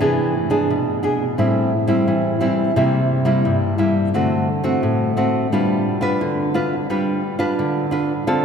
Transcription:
0.00 E3 B3 D4 G#4
0.50 B3 D4 G#4
0.70 B2
1.03 B3 D4 G#4
1.38 A2 G3 C4 E4
1.87 G3 C4 E4
2.08 E3
2.41 G3 C4 E4
2.76 C3 G3 A#3 E4
3.25 G3 A#3 E4
3.45 G2
3.78 G3 A#3 E4
4.14 D3 A3 C4 F#4
4.64 A3 C4 F#4
4.83 A2
5.17 A3 C4 F#4
5.52 G3 D4 F4 B4
6.01 D4 F4 B4
6.21 D3
6.54 D4 F4 B4
6.90 G3 D4 F4 B4
7.39 D4 F4 B4
7.59 D3
7.91 D4 F4 B4
8.27 D3 C4 F4 A4

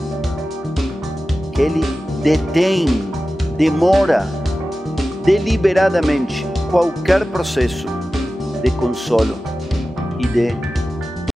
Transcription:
Already playing: D2 D#3 G3 A#3 D4 F#4 G4
0.00 F4 G4
0.11 D#4 G4 D5, closed hi-hat
0.23 D#2 A#3 D4 F4 G4, muted clean electric guitar stroke, kick, closed hi-hat
0.38 D#4 G4 D5, closed hi-hat, muted conga
0.49 D#4 G4 D5, closed hi-hat
0.63 D#3, muted clean electric guitar stroke, closed hi-hat, high conga
0.76 kick, snare, tambourine, muted conga
0.90 muted clean electric guitar stroke, muted conga, high conga
1.02 D#2 D#4 G4 D5, closed hi-hat, low conga
1.17 muted clean electric guitar stroke, closed hi-hat
1.29 D#2, kick, closed hi-hat, high conga, low conga
1.43 muted clean electric guitar stroke, closed hi-hat
1.55 F2 A#3 D4 D#4 F4 F#4 G4 D5 G5, kick, closed hi-hat
1.62 G4
1.69 muted clean electric guitar stroke, closed hi-hat
1.81 D#4 G4 D5 D#5, kick, snare, tambourine, high conga
1.96 muted clean electric guitar stroke, muted conga, high conga
2.07 D2 A#3 D4 F4 A#4 D5, muted clean electric guitar stroke, open hi-hat, low conga
2.21 D#4 G4 D5, closed hi-hat
2.32 D#2 A#3 D4 F4 G#4, kick, closed hi-hat
2.40 A#4
2.48 D#4 G4 D5, closed hi-hat
2.59 D#4 G4 D5, closed hi-hat
2.74 D#3, muted clean electric guitar stroke, closed hi-hat, high conga
2.87 kick, snare, tambourine
3.01 muted clean electric guitar stroke, closed hi-hat, muted conga, high conga
3.13 D#2 D#4 G4 D5, closed hi-hat, low conga
3.27 muted clean electric guitar stroke, closed hi-hat
3.39 D#2, kick, closed hi-hat, muted conga, high conga, low conga
3.55 muted clean electric guitar stroke, muted conga
3.65 F2 A#3 D4 D#4 F4 G4 D5, closed hi-hat
3.80 muted clean electric guitar stroke, closed hi-hat
3.93 D#4 G4 D5, kick, snare, tambourine, high conga
4.07 muted clean electric guitar stroke, muted conga, high conga
4.18 D2 A#3 D4 F4 G4, muted clean electric guitar stroke, open hi-hat
4.34 D#4 G4 D5, closed hi-hat
4.44 D#2 A#3 D4 F4 G4, muted clean electric guitar stroke, kick, closed hi-hat, muted conga
4.59 D#4 G4 D5, muted conga
4.72 D#4 G4 D5, closed hi-hat
4.85 D#3, muted clean electric guitar stroke, closed hi-hat, high conga
4.98 kick, snare, tambourine, muted conga
5.11 muted clean electric guitar stroke, closed hi-hat, muted conga, high conga
5.24 D#2 D#4 G4 D5, closed hi-hat, low conga
5.38 muted clean electric guitar stroke, snare, closed hi-hat
5.49 D#2, muted clean electric guitar stroke, kick, closed hi-hat, muted conga, high conga, low conga
5.64 muted clean electric guitar stroke, muted conga
5.75 F2 A#3 D4 D#4 F4 G4 A#4 D5, closed hi-hat
5.90 muted clean electric guitar stroke, closed hi-hat
6.02 D#4 G4 D5 D#5, kick, snare, tambourine, high conga
6.16 muted clean electric guitar stroke, closed hi-hat, muted conga, high conga
6.28 D2 A#3 D4 F4 G4 G5, muted clean electric guitar stroke, open hi-hat
6.43 D#4 G4 D5, closed hi-hat
6.54 D#2 A#3 D4 F4 G4, muted clean electric guitar stroke, kick, closed hi-hat
6.69 D#4 G4 D5, closed hi-hat, muted conga
6.82 D#4 G4 D5, closed hi-hat
6.95 D#3, muted clean electric guitar stroke, closed hi-hat, high conga
7.08 kick, snare, tambourine, muted conga
7.22 muted clean electric guitar stroke, muted conga, high conga
7.34 D#2 D#4 G4 D5, closed hi-hat, low conga
7.48 muted clean electric guitar stroke, closed hi-hat
7.61 D#2, kick, closed hi-hat, muted conga, high conga, low conga
7.74 muted clean electric guitar stroke
7.86 F2 A#3 D4 D#4 F4 G4 D5, closed hi-hat
8.01 muted clean electric guitar stroke, closed hi-hat
8.12 D#4 G4 D5, kick, snare, tambourine, muted conga, high conga
8.26 muted clean electric guitar stroke, closed hi-hat, high conga
8.39 D2 A#3 D4 F4 G4, muted clean electric guitar stroke, open hi-hat
8.54 D#4 G4 D5, closed hi-hat
8.65 D#2 A#3 D4 F4 G4, kick, closed hi-hat, muted conga
8.79 D#4 G4 D5, closed hi-hat, muted conga
8.92 D#4 G4 D5, closed hi-hat
9.06 D#3, muted clean electric guitar stroke, closed hi-hat, high conga
9.18 kick, snare, tambourine
9.32 muted clean electric guitar stroke, closed hi-hat, high conga
9.44 D#2 D#4 G4 C5 D5, closed hi-hat, low conga
9.59 muted clean electric guitar stroke, snare, closed hi-hat
9.70 D#2 D5, kick, snare, muted conga, high conga, low conga
9.85 muted clean electric guitar stroke
9.96 F2 A#3 D4 D#4 F4 G4 D5 D#5, high tom
10.10 muted clean electric guitar stroke, high tom
10.22 D#4 G4 D5 F5, kick, mid tom, tambourine, high conga
10.37 muted clean electric guitar stroke, muted conga, high conga
10.48 D2 A#3 D4 F4 G4 G5, muted clean electric guitar stroke, floor tom
10.63 D#4 G4 D5, floor tom
10.75 D#2 D#3 G3 A#3 D4 F4 G4, kick, closed hi-hat, muted conga
10.89 closed hi-hat, muted conga
11.01 D4, closed hi-hat
11.16 F2, closed hi-hat
11.27 tambourine

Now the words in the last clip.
que ele detém, demora deliberadamente qualquer processo de consolo e de